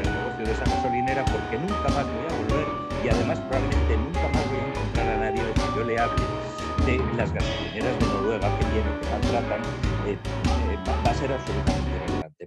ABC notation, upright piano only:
X:1
M:4/4
L:1/8
Q:"Swing" 1/4=98
K:Emix
V:1 name="Upright piano"
[A,C^DG]2 z4 z [G,B,=DF]- | [G,B,DF]2 [=G,=C^C=F] [^G,CD^F]2 z3 | z6 [A,C^DG]2 | z [G,B,CDF]3 z4 |
z6 z [G,B,CDF] |]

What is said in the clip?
el negocio de esa gasolinera porque nunca más voy a volver y además probablemente nunca más voy a encontrar a nadie del que yo le hable de las gasolineras de Noruega que bien o que maltratan, eh, eh, va a ser absolutamente irrelevante.